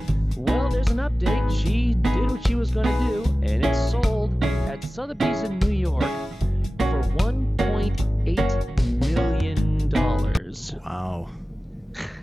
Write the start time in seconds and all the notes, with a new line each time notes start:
0.08 G#1, closed hi-hat, low conga
0.31 closed hi-hat
0.47 B1 B3 D#4 G#4 B4, closed hi-hat
0.71 G#1, closed hi-hat
0.87 A#1, kick, cross-stick, closed hi-hat, high conga
1.26 G#1 B3 D#4 G#4 B4, closed hi-hat, high conga, low conga
1.50 closed hi-hat, high conga
1.66 A#1, closed hi-hat, low conga
2.05 G#1 B3 D#4 G#4 B4, closed hi-hat, low conga
2.29 closed hi-hat
2.45 B1, kick, cross-stick, closed hi-hat
2.69 closed hi-hat
2.84 B3 D#4 G#4 B4, open hi-hat, high conga
3.24 C#2, closed hi-hat, low conga
3.48 closed hi-hat
3.63 A#1 C#4 E4 G#4 C#5, closed hi-hat
3.87 closed hi-hat
4.03 B1, kick, cross-stick, closed hi-hat, high conga
4.42 C#4 E4 G#4 C#5, open hi-hat, high conga, low conga
4.66 closed hi-hat, high conga
4.82 closed hi-hat, low conga
5.20 C#4 E4 G#4 C#5, closed hi-hat, low conga
5.45 closed hi-hat
5.61 C#2, kick, cross-stick, closed hi-hat
5.85 G#4 C#5, closed hi-hat
6.01 C#4 E4 G#4 C#5, open hi-hat, high conga
6.41 F#1, closed hi-hat, low conga
6.64 closed hi-hat, high conga
6.80 A#1 A#3 C#4 F#4 A#4 C#5, closed hi-hat
7.03 F#1, closed hi-hat
7.19 G#1, kick, cross-stick, closed hi-hat, high conga
7.59 F#1 A#3 C#4 F#4 A#4 C#5, closed hi-hat, high conga, low conga
7.83 closed hi-hat, high conga
7.98 G#1, closed hi-hat, low conga
8.37 F#1 A#3 C#4 F#4 A#4 C#5, closed hi-hat, low conga
8.61 closed hi-hat
8.78 A#1, kick, snare, high conga
9.02 snare
9.16 A#3 C#4 F#4 A#4 C#5, mid tom, high conga
9.40 floor tom
9.57 G#1 G#2, closed hi-hat, low conga
9.80 closed hi-hat
9.95 F#1 B2 B3 D#4 G#4 B4, closed hi-hat
10.19 closed hi-hat